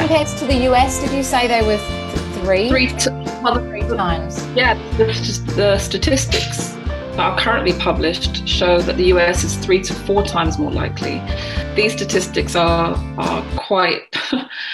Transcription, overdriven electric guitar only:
Already playing: G2 D3
0.08 G3 A#3 D4 G4
0.23 muted overdriven electric guitar stroke
0.36 G3 A#3 D4 G4
0.49 F2 C3 F3 A3 C4 F4
0.78 F3 A3 C4 F4
1.06 F2 C3 F3 A3 C4 F4
1.20 F3 A3 C4 F4
1.33 F3 A3 C4 F4
1.48 F3 A3 C4 F4
1.60 D3 A3 D4 F4
1.75 A3 D4 F4
1.89 D3 A3 D4 F4
2.16 D3 A3 D4 F4
2.30 A3 D4 F4
2.44 muted overdriven electric guitar stroke
2.56 A3 D4 F4
2.71 D3 A3 D4
2.98 D3 A3
3.25 D3 A3
3.52 D3 A3
3.81 D3 A3
4.09 D3 A3
4.36 D3 A3 D4
4.63 D3 A3 D4
4.92 A#2 D3 A#3
5.19 A#2 D3
5.46 A#2 D3
5.73 A#2 D3
6.01 A#2 D3
6.30 A#2 D3
6.57 A#2 D3 A#3
6.86 C3 E3 G3
7.14 C3 E3
7.41 C3 E3
7.68 C3 E3
7.96 C3 E3
8.25 C3 E3
8.52 C3 E3
8.79 C3 E3 G3
9.07 C3 E3 G3
9.35 G2 D3 G3
9.62 G2 D3
9.89 G2 D3
10.17 G2 D3
10.45 G2 D3
10.72 G2 D3
11.00 G2 D3 G3
11.27 G2 D3 G3
11.55 D3 A3 D4
11.83 D3 A3
12.09 D3 A3
12.39 D3 A3
12.66 D3 A3
12.93 D3 A3
13.21 D3 A3 D4
13.50 D3 A3 D4

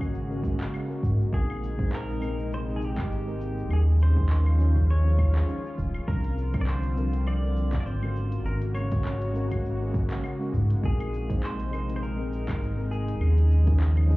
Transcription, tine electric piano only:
Already playing: G#3 C#4 F#4 A#4
0.28 G#3 C#4 F#4 A#4
0.87 G#3 C#4 F#4 A#4
1.30 G#3 C4 D#4 A#4
1.77 G#3 C4 D#4 C5
2.19 G#3 C4 D#4 A#4
2.65 G#3 C4 D#4 A#4
3.25 G#3 C4 D#4 A#4
3.68 F3 C#4 D#4 G#4
4.15 F3 C#4 D#4 A#4
4.57 F3 C#4 D#4 G#4
5.04 F3 C#4 D#4 G#4
5.46 F3 C#4 D#4 G#4
6.06 F3 C4 D4 A#4
6.52 F3 C4 D4 C5
6.95 F3 C4 D4 A#4
7.41 F3 C4 D4 A#4
8.02 G#3 C#4 F#4 A#4
8.44 G#3 C#4 F#4 A#4
8.91 G#3 C#4 F#4 C#5
9.33 G#3 C#4 F#4 A#4
9.79 G#3 C#4 F#4 A#4
10.39 G#3 C#4 F#4 A#4
10.81 G#3 C4 D#4 A#4
11.28 G#3 C4 D#4 C5
11.71 G#3 C4 D#4 A#4
12.16 G#3 C4 D#4 A#4
12.75 G#3 C4 D#4 A#4
13.19 F3 C#4 D#4 G#4
13.64 F3 C#4 D#4 A#4
14.07 F3 C#4 D#4 G#4

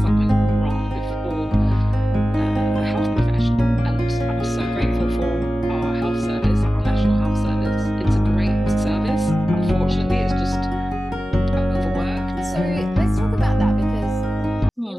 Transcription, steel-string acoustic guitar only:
Already playing: G#2
0.07 G#3
0.29 C4
0.48 G#3
0.70 D#4
0.91 C4
1.10 A#4
1.30 D#4
1.51 G#2
1.71 G#3
1.93 C4
2.14 G#3
2.34 D#4
2.55 C4
2.75 C5
2.97 D#4
3.16 A#2
3.38 A#3
3.59 C#4
3.78 A#3
3.99 F4
4.20 C#4
4.40 G#4
4.60 F4
4.79 A#2
5.00 A#3
5.22 C#4
5.42 A#3
5.63 F4
5.82 C#4
6.02 G#4
6.23 F4
6.42 G#2
6.63 G#3
6.85 C4
7.04 G#3
7.25 D#4
7.46 C4
7.65 A#4
7.85 D#4
8.04 G#2
8.26 G#3
8.46 C4
8.66 G#3
8.87 D#4
9.08 C4
9.27 D#3
9.48 F3
9.69 F#3
9.91 C#4
10.10 F#4
10.30 C#4
10.52 A#4
10.71 F#4
10.91 G#4
11.12 A#4
11.33 F#3
11.53 C#4
11.75 F#4
11.95 C#4
12.17 A#4
12.37 F#4
12.56 F3
12.77 F#3
12.96 G#2
13.17 G#3
13.40 C4
13.61 G#3
13.82 D#4
14.02 C4
14.23 A#4
14.44 D#4
14.63 G#2

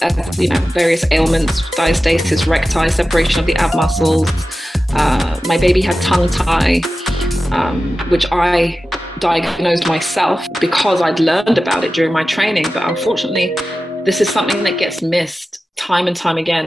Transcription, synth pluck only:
1.73 C5
2.19 A#4
3.35 C5
3.72 F5
5.45 C5
5.91 A#4
6.84 F4
7.07 F4
7.21 F4
12.89 C5
13.35 A#4
14.28 F4
14.52 F4
14.65 F4

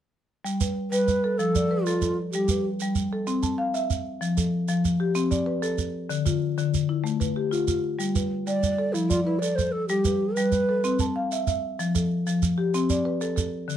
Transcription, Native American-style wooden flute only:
0.91 B4
1.38 A4
1.84 F4
2.32 G4
8.48 D5
8.93 E4
9.09 F4
9.24 E4
9.39 D5
9.55 C5
9.72 A4
9.88 G4
10.36 B4

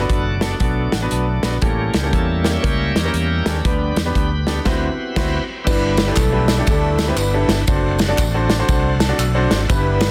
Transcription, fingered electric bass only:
0.60 B1
0.93 A1
1.12 B1
1.62 A1
1.94 C#2
2.13 E2
2.64 C#2
2.95 E2
3.14 E2
3.65 D2
3.96 E2
4.15 D2
4.66 D2
5.16 D2
5.67 G1
6.17 B1
6.67 D2
7.16 G1
7.48 G1
7.68 F#1
8.18 A1
8.69 C2
9.18 B1
9.50 G#1
9.70 G1

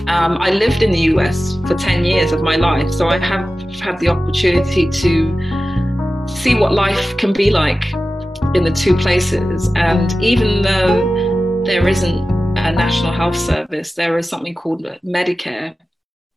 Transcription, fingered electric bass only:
Already playing: C#2
0.68 F1
1.16 F#1
1.88 G#1
2.61 G#1
4.06 F#1
4.55 F1
5.03 F#1
5.76 B1
6.49 A#1
7.45 G#1
8.42 F1
8.91 F#1
9.63 G#1
10.36 G#1
11.81 F#1
12.29 G#1
12.78 A#1
13.50 D#2

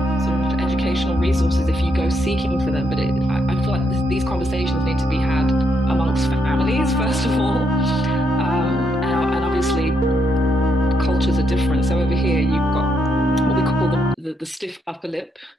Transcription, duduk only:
Already playing: D#4
0.68 A#3
4.61 D4
5.11 C4
6.08 D4
7.08 D#4
8.54 F4
9.04 G4
10.04 D#4
12.49 D4
12.97 D#4
13.95 F4

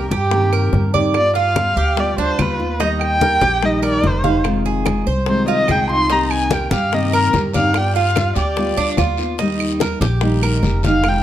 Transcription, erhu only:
Already playing: G4
0.11 G4
1.17 D5
1.37 F5
1.99 D5
2.19 C5
2.41 B4
2.83 D#5
3.02 G5
3.65 D#5
3.85 D5
4.07 C5
5.29 C5
5.49 D#5
5.71 G5
5.91 C6
6.12 A#5
6.31 G#5
6.53 G5
6.73 F5
6.94 D#5
7.14 A#4
7.55 F5
7.77 G5
7.97 F5
8.37 D5
10.86 F5
11.08 G5

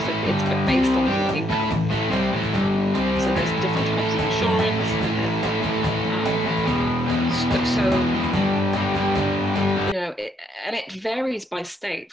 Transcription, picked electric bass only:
0.02 A1
0.23 G1
0.66 C2
1.07 G2
1.27 A1
1.50 A2
1.71 A1
1.92 A1
2.11 C2
2.32 A1
2.54 G1
2.95 C2
3.36 A1
3.57 A1
3.79 A1
3.99 A1
4.18 A1
4.40 F#2
4.60 A1
4.80 A1
5.02 A1
5.22 A1
5.43 A1
5.64 A1
5.84 A1
6.04 A1
6.25 A1
6.44 A1
6.68 E1
6.87 E1
7.11 E1
7.30 E1
7.50 E1
7.73 D2
7.93 E1
8.13 E1
8.33 G1
8.55 G1
8.75 G1
8.94 G1
9.16 G1
9.39 G1
9.58 G1
9.79 G1

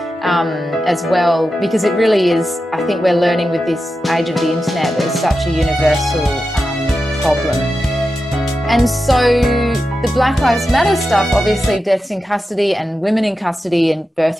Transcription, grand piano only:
Already playing: D4 E4 A4 E5
0.25 E3 B3 E4 G#4 E5
0.72 B3 E4 G#4 E5
1.03 B3 E4 G#4 D5
1.51 B3 E4 G#4 E5
1.83 B3 E4 G#4 E5
2.30 B3 E4 G#4 E5
2.78 E3 B3 E4 G#4 E5
3.25 B3 E4 G#4 E5
3.57 B3 E4 G#4 E5
4.04 B3 E4 G#4 B4
4.35 B3 E4 G#4 E5 B5
4.68 G#5
4.83 B3 E4 G#4 E5
4.99 C#3 C#4 E4 G#4 D#5 E5
5.07 E5
5.78 C#4 E4 G#4 F#5
6.10 C#4 E4 G#4 E5
6.56 C#4 E4 G#4 E5
6.88 C#3 E4 G#4 B4
7.36 C#4 E4 G#4 C#5
7.53 C#3
7.84 C#4 E4 G#4 E5
8.32 C#4 E4 G#4 F#5
8.63 C#4 E4 G#4 E5
9.11 C#4 E4 G#4 E5
9.43 C#4 E4 G#4 C#5
9.91 G#5 B5
10.07 C#6
10.22 E5 G#5
10.38 E3 B3 E4 G#4 E5
10.85 B3 E4 G#4 B4
11.17 B3 E4 G#4 B4
11.64 B3 E4 G#4 E5

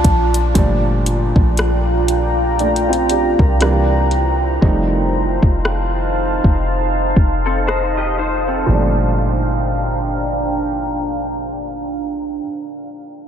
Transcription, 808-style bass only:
0.04 A#1
0.55 G1
1.36 A#1
3.39 C2
4.62 F1
5.43 F1
6.44 F1
7.16 F1
8.69 G1

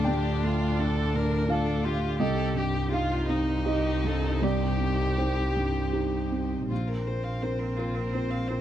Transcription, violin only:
Already playing: D4
1.47 D4
1.85 F4
2.19 G4
2.57 G4
2.91 F4
3.29 D#4
4.43 G4
6.71 F4
6.88 A#4
7.07 C5
7.24 F5
7.43 C5
7.59 A#4
7.77 F4
7.95 A#4
8.13 C5
8.31 F5
8.48 C5

